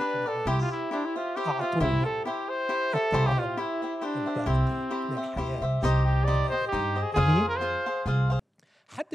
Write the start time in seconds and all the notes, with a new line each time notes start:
Already playing: B4
0.00 D4 G4 B4 D5
0.26 G4 A4 B4 D5
0.45 C2 E4 G4 C5 E5
0.61 F4
0.72 E4
0.91 D4 E4 G4 C5 E5
1.05 E4
1.16 F4 G4 C5 E5
1.36 E4 G4 C5 E5
1.60 F4 G4 C5 E5
1.80 C2 E4 G4 C5 E5
2.04 A4
2.25 E4 G4 C5 E5
2.49 C5
2.69 E4 G4 C5 E5
2.93 G4 A4 C5 E5
3.12 C2 E4 G4 C5 E5
3.26 G4
3.39 F4
3.57 E4 G4 C5 E5
3.82 G4 C5 E5
3.96 E4
4.01 D4 E4 G4 C5 E5
4.26 G4 C5 E5
4.46 C2 C4 E4 G4 C5 E5
4.90 E4 G4 C5 E5
5.17 G4 C5 E5
5.36 D2 E4 G4 C5 E5
5.61 C2 G4 C5 E5
5.82 C2 D#4 G4 C5 D#5
6.05 G4
6.25 D#4 G4 C5 D5 D#5
6.49 C5 D#5
6.54 G4
6.67 G4
6.72 G2 D#4 G4 C5 D#5
6.95 G4 C5 D#5
7.03 G#4
7.13 F2 F4 G#4 C5 F5
7.48 A#4
7.57 F4 C5
7.61 G#4 C5 F5
7.86 G#4 C5 F5
8.06 C2 F4 G#4 C5 F5
8.30 G#4 C5 F5